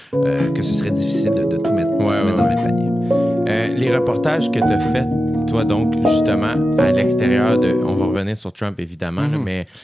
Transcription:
0.13 C#3 B4
0.40 E3
0.65 G#3
0.89 C#4
1.14 E4
1.27 C#5
1.42 G#4
1.64 E4 E5
1.92 C#4
2.17 G#3
2.38 A#2 F5
2.63 F3
2.86 A#3
3.10 C#4 C#5
3.37 F4
3.63 C#4
3.87 F4 B4
4.12 C#4
4.38 A#3
4.62 D#2 F#5
4.85 A#2
5.11 D#3
5.34 A#3
5.58 D#4
5.82 A#3
6.05 D#4 D#5
6.30 A#3
6.55 D#3
6.78 B2 C#5
7.04 F#3
7.24 B3
7.48 D#4 B4
7.71 F#4
7.96 D#4

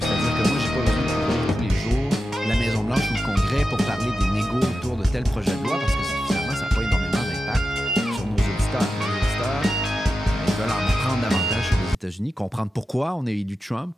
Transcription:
Already playing: D#2 A#2 D#3 A#3 D#4 G4 D#5
0.02 D#1 D#5, cowbell
0.23 D#1, closed hi-hat
0.44 C#2, snare, closed hi-hat, tambourine, cowbell
0.65 D#1, closed hi-hat
0.86 D#1 D#2 A#2 D#3, kick, closed hi-hat, cowbell
1.07 D#1 D#2 A#2 D#3, closed hi-hat, cowbell
1.27 D#1 D#2 A#2 D#3, snare, cowbell
1.49 C#2, mid tom, cowbell
1.59 floor tom
1.70 G#1, kick, crash
1.91 G#1, kick, closed hi-hat
2.11 G#2, snare, closed hi-hat, tambourine
2.32 C5, closed hi-hat
2.54 G#1, kick, closed hi-hat
2.74 G#1, closed hi-hat
2.94 G#1 G5, snare, closed hi-hat, tambourine
3.15 F5, closed hi-hat
3.36 G#1 D#5, kick, closed hi-hat
3.58 G#1, kick, closed hi-hat
3.78 G#1 D#5, snare, closed hi-hat, tambourine
3.99 G#1, closed hi-hat
4.20 G#1, kick, closed hi-hat
4.41 closed hi-hat
4.61 F2, snare, closed hi-hat, tambourine
4.82 F1, closed hi-hat
5.04 C#2, kick, closed hi-hat
5.25 C#2, kick, closed hi-hat
5.46 C#3, snare, closed hi-hat, tambourine
5.65 C#5, closed hi-hat
5.88 C#2, kick, closed hi-hat
6.09 C#2, closed hi-hat
6.29 C#2 G5, snare, closed hi-hat, tambourine
6.50 F5, closed hi-hat
6.71 C#2, kick, closed hi-hat
6.75 F5
6.92 C#2, kick, closed hi-hat
7.12 C#2 G5, snare, closed hi-hat, tambourine
7.33 C#2, closed hi-hat
7.55 C#2 F5, kick, closed hi-hat
7.76 closed hi-hat
7.96 A#2, snare, closed hi-hat, tambourine
8.17 A#1, closed hi-hat
8.38 G#1 G#2 C4 D#4 G#4 D#5, kick, closed hi-hat
8.59 G#1 D#3, kick, closed hi-hat
8.79 G#2 D#3, snare, closed hi-hat, tambourine
9.01 G#3 D#5, closed hi-hat
9.22 G#1 C4, kick, closed hi-hat
9.41 G#1 D#3, closed hi-hat
9.62 G#1 G#3 A#5, snare, closed hi-hat, tambourine
9.83 D#4 G#5, closed hi-hat
10.05 G#1 G#2, kick, closed hi-hat
10.26 G#1 D#3, kick, closed hi-hat
10.46 G#1 D#3, snare, closed hi-hat, tambourine
10.67 G#1 G#3 D#5, closed hi-hat
10.89 G#1 C4, kick, closed hi-hat
11.09 D#3, closed hi-hat
11.29 F2 G#3 A#5, snare, closed hi-hat, tambourine
11.50 F1 D#4 G#5, closed hi-hat
11.72 G#1 G#2 C4 D#4 G#4, kick, closed hi-hat

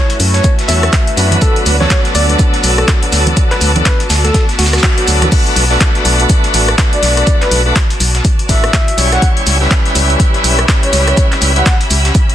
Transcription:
Already playing: A3 C#4 E4 F#4 B4 C#5 E5 A5
0.10 closed hi-hat
0.20 F#2, open hi-hat, shaker
0.34 C#5, snare, closed hi-hat
0.44 kick, closed hi-hat, shaker
0.59 snare, closed hi-hat
0.68 E2 F#3 C#4 E4 A4 E5, open hi-hat, high conga, shaker
0.83 cross-stick, closed hi-hat
0.93 kick, snare, clap, closed hi-hat, shaker
1.07 closed hi-hat
1.16 F#2 F#3 B3 D4 B4, open hi-hat, shaker
1.31 closed hi-hat, low conga
1.42 B3 D4 A4, kick, closed hi-hat, shaker
1.56 D5, closed hi-hat
1.66 D2, open hi-hat, high conga, shaker
1.80 F#3 B3 D4 A4 C#5, snare, low conga
1.90 kick, snare, clap, closed hi-hat, shaker
2.05 snare, closed hi-hat
2.15 D2 D5, open hi-hat, shaker
2.29 closed hi-hat, high conga
2.39 kick, closed hi-hat, shaker
2.54 snare, closed hi-hat
2.64 B1, open hi-hat, shaker
2.78 A4, cross-stick, closed hi-hat
2.87 F#3 B3 D4 A4, kick, snare, clap, closed hi-hat, shaker
3.03 closed hi-hat
3.12 D2, snare, open hi-hat, shaker
3.27 closed hi-hat, high conga, low conga
3.37 A4, kick, closed hi-hat, shaker
3.51 B4, snare, clap, closed hi-hat
3.61 D2, open hi-hat, high conga, shaker
3.75 F#3 B3 D4 A4, closed hi-hat, low conga
3.86 B4, kick, snare, clap, closed hi-hat, shaker
4.00 closed hi-hat
4.10 D2, snare, open hi-hat, shaker
4.24 A4, snare, closed hi-hat, high conga
4.34 kick, snare, closed hi-hat, shaker
4.49 snare, closed hi-hat
4.59 D2 F#4, snare, open hi-hat, high conga, shaker
4.66 snare, shaker
4.73 cross-stick, snare, closed hi-hat, shaker
4.78 snare, shaker
4.83 kick, snare, clap, closed hi-hat
4.97 F#3 B3 D4 A4, closed hi-hat
5.08 D2, open hi-hat, shaker
5.22 cross-stick, snare, closed hi-hat, low conga
5.32 A3 D4 F#4 B4, kick, closed hi-hat, crash, shaker
5.47 closed hi-hat
5.56 B1, open hi-hat, shaker
5.70 A3 D4 F#4 B4, snare
5.81 kick, snare, clap, closed hi-hat, shaker
5.95 snare, closed hi-hat
6.05 B1, open hi-hat, shaker
6.20 closed hi-hat
6.29 kick, closed hi-hat, shaker
6.44 snare, closed hi-hat
6.54 A1, open hi-hat, shaker
6.68 cross-stick, closed hi-hat
6.77 A3 D4 F#4 B4, kick, snare, clap, closed hi-hat, shaker
6.93 D5, closed hi-hat
7.03 B1, snare, open hi-hat, shaker
7.17 D5, cross-stick, closed hi-hat
7.27 kick, closed hi-hat, shaker
7.41 B4, snare, clap, closed hi-hat
7.51 B1, open hi-hat, shaker
7.66 A3 D4 F#4 B4
7.76 kick, snare, clap, closed hi-hat, shaker
7.90 closed hi-hat
8.00 B1, open hi-hat, shaker
8.15 snare, closed hi-hat
8.25 kick, closed hi-hat, shaker
8.39 closed hi-hat
8.49 A1 A3 D4 F#4 B4 E5, kick, open hi-hat, shaker
8.64 cross-stick, closed hi-hat
8.73 kick, snare, clap, closed hi-hat, shaker
8.88 closed hi-hat
8.97 B1 G3 C#4 E4 C#5, open hi-hat, shaker
9.12 F#5, cross-stick, snare, closed hi-hat
9.22 C#4, kick, closed hi-hat, shaker
9.35 G4, closed hi-hat
9.45 C#2 E5, open hi-hat, shaker
9.60 G3 C#4 E4 B4, snare
9.71 kick, snare, clap, closed hi-hat, shaker
9.86 snare, closed hi-hat
9.95 C#2, open hi-hat, shaker
10.10 closed hi-hat
10.19 B5, kick, closed hi-hat, shaker
10.34 snare, closed hi-hat
10.44 B1, open hi-hat, shaker
10.59 cross-stick, closed hi-hat
10.68 G3 C#4 E4 B4, kick, snare, clap, closed hi-hat, shaker
10.83 C#5, closed hi-hat
10.93 C#2, snare, open hi-hat, shaker
11.07 C#5, cross-stick, closed hi-hat
11.17 kick, closed hi-hat, shaker
11.32 snare, clap, closed hi-hat
11.42 C#2, open hi-hat, shaker
11.56 G3 C#4 E4 B4 F#5, closed hi-hat
11.66 F#5, kick, snare, clap, closed hi-hat, shaker
11.81 closed hi-hat
11.90 C#2, open hi-hat, shaker
12.05 snare, closed hi-hat
12.15 kick, closed hi-hat, shaker
12.29 closed hi-hat

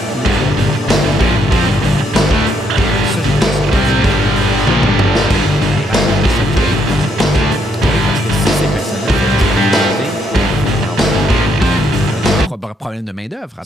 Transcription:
Already playing: G3 D4 A4
0.25 G1 G2 D3, kick, open hi-hat
0.40 G1 G2 D3
0.56 G1 G2 D3, open hi-hat
0.72 muted fingered electric bass stroke, muted distorted electric guitar stroke
0.88 G1 G2 D3, snare, open hi-hat
1.03 G1 G2 D3
1.19 A#1 A#2 F3, kick, open hi-hat
1.36 G1 G2 D3
1.51 F2 F3 C4, kick, open hi-hat
1.66 G1 G2 D3
1.83 G1 G2 D3, open hi-hat
1.99 muted fingered electric bass stroke, muted distorted electric guitar stroke
2.14 G1 G2 D3, snare, open hi-hat
2.31 D2 D3 A3, kick
2.46 muted fingered electric bass stroke, muted distorted electric guitar stroke, open hi-hat
2.78 G1 G2 D3 G3, kick, open hi-hat
3.08 muted fingered electric bass stroke, muted distorted electric guitar stroke, open hi-hat
3.24 G1 G2 D3
3.41 G1 G2 D3, snare, open hi-hat
3.72 C2 C3 G3 C4, kick, open hi-hat
4.03 G1 G2 D3 G3, kick, open hi-hat
4.36 open hi-hat
4.67 A#1 A#2 F3, high tom
4.82 G1 G2 D3 G3, mid tom
4.99 mid tom
5.15 snare
5.29 G1 G2 D3 E4, kick, open hi-hat, crash
5.45 G1 G2 D3
5.61 G1 G2 D3, open hi-hat
5.77 muted fingered electric bass stroke, muted distorted electric guitar stroke
5.92 G1 G2 D3, snare, open hi-hat
6.08 G1 G2 D3
6.24 A#1 A#2 F3, kick, open hi-hat
6.40 G1 G2 D3
6.56 F2 F3 C4, kick, open hi-hat
6.72 G1 G2 D3
6.87 G1 G2 D3, open hi-hat
7.03 muted distorted electric guitar stroke, muted fingered electric bass stroke
7.19 G1 G2 D3, snare, open hi-hat
7.35 D2 D3 A3, kick
7.51 muted fingered electric bass stroke, muted distorted electric guitar stroke, open hi-hat
7.82 G1 G2 D3 G3, kick, open hi-hat
8.14 muted fingered electric bass stroke, muted distorted electric guitar stroke, open hi-hat
8.29 G1 G2 D3
8.46 G1 G2 D3, snare, open hi-hat
8.78 open hi-hat
9.09 C2 C3 G3 C4, kick, open hi-hat
9.40 G1 G2 D3, kick, open hi-hat
9.56 G2 G3 D4 G4
9.72 snare, open hi-hat
9.87 muted distorted electric guitar stroke, muted fingered electric bass stroke, snare
10.04 open hi-hat
10.35 G1 G2 D3, kick, open hi-hat
10.50 G1 G2 D3
10.66 G1 G2 D3, open hi-hat
10.82 muted distorted electric guitar stroke, muted fingered electric bass stroke
10.98 G1 G2 D3, snare, open hi-hat
11.14 G1 G2 D3
11.29 A#1 A#2 F3, kick, open hi-hat
11.46 G1 G2 D3
11.61 F2 F3 C4, kick, open hi-hat
11.77 G1 G2 D3
11.92 G1 G2 D3, open hi-hat
12.09 muted distorted electric guitar stroke, muted fingered electric bass stroke
12.24 G1 G2 D3, snare, open hi-hat
12.39 D2 D3 A3, kick, snare

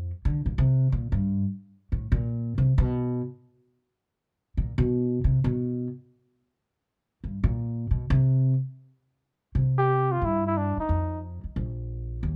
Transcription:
0.25 D3
0.46 A#2
0.58 C3
0.92 A#2
1.12 G2
1.92 A2
2.12 A#2
2.58 C3
2.78 B2
4.57 A#2
4.78 B2
5.24 C3
5.44 B2
7.24 G2
7.44 A#2
7.91 B2
8.10 C3
9.55 C3
9.78 G4
10.12 F4
10.21 G2 E4
10.47 E4
10.57 D4
10.77 D#4, muted upright bass stroke
10.89 F2
11.44 muted upright bass stroke
11.56 A#1
12.23 D#2

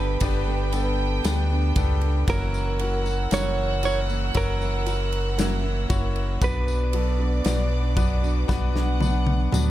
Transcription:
Already playing: G1 G2 B3 D4 G4 A4 B4 G5 B5
0.20 G1 B3 D4 G4 B4 G5 A5, kick, ride, tambourine
0.46 B3 D4 A4
0.72 G3 B3 D4 G4 A4, ride, tambourine
1.24 D2 G3 B3 D4 G4 A4 B4, snare, ride, tambourine
1.50 B3 D4 A4
1.75 C#2 G3 B3 D4 G4 A4, kick, ride, tambourine
2.01 B3 D4 A4, ride
2.27 F#1 F#2 C#3 E3 A#3 C#4 E4 F#4 A#4 F#5 E6, kick, ride, tambourine
2.54 tambourine
2.79 E3 A#3 C#4 E4 F#4 A#4, ride
3.05 E3 A#3 E4 F#4, tambourine
3.31 F#1 F#2 C#3 E3 A#3 C#4 E4 F#4 A#4 C#5, snare, ride, tambourine
3.82 E3 A#3 C#4 E4 F#4 A#4 C#5, ride, tambourine
4.08 E3 A#3 E4 F#4, tambourine
4.34 F#1 C#4 E4 F#4 A#4 C#5 E5, kick, ride, tambourine
4.59 E3 A#3 E4 F#4, tambourine
4.85 E3 A#3 C#4 E4 F#4 A#4, ride, tambourine
5.12 ride
5.37 F#2 C#3 E3 A#3 C#4 E4 F#4 C#5, snare, ride, tambourine
5.63 E3 A#3 E4 F#4
5.89 F#1 E3 A#3 C#4 E4 F#4 C#5, kick, ride, tambourine
6.16 ride
6.41 B1 B2 F#3 B3 D4 F#4 B4 D5 F#5 D6, kick, ride, tambourine
6.68 tambourine
6.93 F#3 B3 D4 F#4 A4, ride
7.18 B3 D4 F#4
7.44 B1 B2 F#3 B3 D4 F#4 D5, snare, ride, tambourine
7.96 F#3 B3 D4 F#4 B4, kick, ride, tambourine
8.22 B3 D4 F#4, tambourine
8.48 B1 B3 D4 F#4 B4 F#5, kick, snare, tambourine
8.74 B3 D4 F#4, snare
8.99 F#3 B3 D4 F#4 B4, high tom, tambourine
9.27 high tom
9.52 D2 B2 F#3 B3 D4 F#4 B4, mid tom, tambourine

